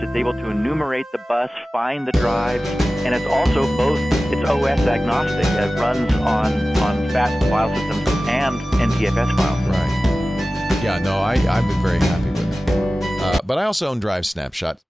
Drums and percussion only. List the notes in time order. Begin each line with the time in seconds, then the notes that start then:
2.14 kick, snare, crash
2.47 snare
2.64 snare
2.80 kick, snare, clap
2.96 snare
3.13 snare
3.29 snare
3.45 kick, snare
3.62 snare
3.79 snare
3.95 snare
4.12 kick, snare, clap
4.45 snare
4.62 snare
4.78 kick, snare
5.11 snare
5.27 snare
5.43 kick, snare, clap
5.60 snare
5.77 snare
5.93 snare
6.09 kick, snare
6.26 snare
6.43 snare
6.75 kick, snare, clap
7.09 snare
7.25 snare
7.41 kick, snare
7.74 snare
7.91 snare
8.07 kick, snare, clap
8.24 snare
8.40 snare
8.72 kick, snare
8.89 snare
9.05 snare
9.38 kick, snare, clap
9.72 snare
9.88 snare
10.04 kick, snare
10.38 snare
10.54 snare
10.70 kick, snare, clap
11.04 snare
11.36 kick, snare
11.53 snare
11.69 snare
11.86 snare
12.02 kick, snare, clap
12.35 snare
12.52 snare
12.68 kick, snare
13.01 snare
13.17 snare
13.33 kick, snare, clap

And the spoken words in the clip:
It's able to enumerate the bus, find the drives, and it's also both. It's OS agnostic. It runs on on FAT file systems and NTFS file systems. Right. Yeah, no, I, I've been very happy with it. Uh, but I also own Drive Snapshot.